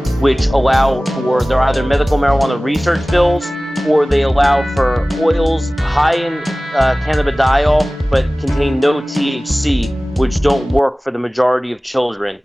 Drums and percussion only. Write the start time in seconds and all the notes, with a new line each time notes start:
0.05 closed hi-hat, tambourine
0.38 kick, closed hi-hat
0.73 kick, closed hi-hat, tambourine
1.06 snare, closed hi-hat
1.40 kick, closed hi-hat, tambourine
1.74 closed hi-hat
1.93 kick, closed hi-hat
2.07 kick, closed hi-hat, tambourine
2.28 snare
2.41 snare, closed hi-hat
2.75 snare, open hi-hat, tambourine
2.95 snare
3.08 kick, closed hi-hat
3.43 closed hi-hat
3.76 snare, closed hi-hat
4.11 closed hi-hat
4.30 kick
4.44 closed hi-hat
4.77 kick, closed hi-hat
4.96 kick
5.10 snare, closed hi-hat
5.31 kick
5.46 closed hi-hat
5.78 kick, closed hi-hat
6.12 closed hi-hat
6.45 snare, closed hi-hat
6.81 closed hi-hat
7.13 kick, closed hi-hat
7.47 kick, closed hi-hat
7.66 kick, snare
7.80 snare, closed hi-hat
8.00 kick
8.13 kick, closed hi-hat
8.47 kick, closed hi-hat
8.82 closed hi-hat
9.15 snare, closed hi-hat
9.50 closed hi-hat
9.69 kick
9.83 closed hi-hat
10.16 kick, closed hi-hat
10.36 kick
10.50 snare, closed hi-hat
10.70 kick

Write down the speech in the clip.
which allow for they're either medical marijuana research bills or they allow for oils high in uh, cannabidiol but contain no THC, which don't work for the majority of children